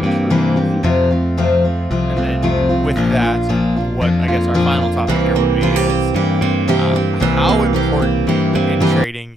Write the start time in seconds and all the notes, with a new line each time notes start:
0.03 G2 A#3 C4 G4
0.30 C3 E3 A#3 C4 G4
0.56 A#3 C4 G4
0.83 F2 C3 F3 A3 C4 F4
1.10 F3 A3 C4 F4
1.37 F2 C3 F3 A3 C4 F4
1.64 F3 A3 C4 F4
1.91 C2 F3 A3 C4 F4
2.16 C2 F3 A3 C4 F4
2.42 F2 C3 F3 A3 C4 F4
2.69 F3 A3 C4 F4
2.96 A#1 A#2 F3 A#3 D4 F4
3.22 A#3 D4 F4
3.49 A#2 F3 A#3 D4 F4
3.76 A#3 D4 F4
4.01 F2 F3 A#3 D4 F4
4.28 F2 A#3 D4 F4
4.54 A#2 F3 A#3 D4 F4
4.81 A#3 D4 F4
5.07 C2 C3 E3 A#3 C4 G4
5.35 A#3 C4 G4
5.61 C3 E3 A#3 C4 F4 G4
5.76 G4
5.87 A#3 C4 G4
6.14 G2 E3 A#3 C4 G4
6.41 G2 A#3 C4 G4
6.68 C3 E3 A#3 C4 G4
6.93 A#3 C4 G4
7.20 C2 C3 E3 A#3 C4 G4
7.46 A#3 C4 G4
7.73 C3 E3 A#3 C4 G4
8.00 A#3 C4 G4
8.27 G2 E3 A#3 C4 G4
8.53 G2 A#3 C4 G4
8.80 C3 E3 A#3 C4 G4